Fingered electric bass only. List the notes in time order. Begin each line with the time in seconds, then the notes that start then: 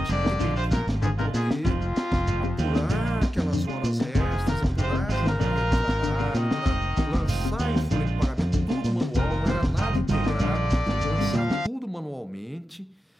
0.09 F1
0.41 A#1
0.87 G#1
1.34 A#2
1.50 muted fingered electric bass stroke
1.65 F1
2.12 F1
2.59 D#2
2.89 A#1
3.37 F2
3.68 muted fingered electric bass stroke
3.83 A#2
4.15 F1
4.63 F1
5.09 G#1
5.41 A#1
5.88 G#1
6.34 A#2
6.51 muted fingered electric bass stroke
6.66 F1
7.13 F1
7.59 D#2
7.91 A#1
8.38 F2
8.69 muted fingered electric bass stroke
8.84 A#2
9.16 F1
9.62 F1
10.09 G#1
10.40 A#1
10.87 G#1
11.34 A#2
11.50 muted fingered electric bass stroke